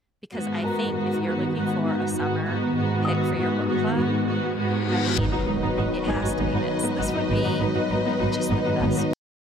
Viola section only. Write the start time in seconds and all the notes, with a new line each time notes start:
0.32 B3 F#4
0.63 B3 F#4
0.93 B3 F#4
1.25 B3 F#4
1.55 B3 F#4
1.83 B3 F#4
2.15 B3 F#4
2.45 B3 F#4
2.76 B3 F#4
3.07 B3 F#4
3.36 B3 F#4
3.67 B3 F#4
3.96 B3 F#4
4.26 B3 F#4
4.57 B3 F#4
4.86 B3 F#4
5.17 B3 D#4
5.31 D#4 F#4
5.46 D#4
5.62 B3 D#4
5.77 D#4 F#4
6.06 B3 D#4
6.22 D#4 F#4
6.38 B3 D#4
6.53 D#4 F#4
6.83 B3 D#4
6.99 D#4 F#4
7.15 D#4
7.30 B3 D#4
7.44 D#4 F#4
7.60 B3 D#4
7.75 D#4 F#4
7.90 D#4
8.05 B3 D#4
8.19 D#4 F#4
8.50 B3 D#4
8.65 D#4 F#4
8.80 B3 D#4
8.97 D#4 F#4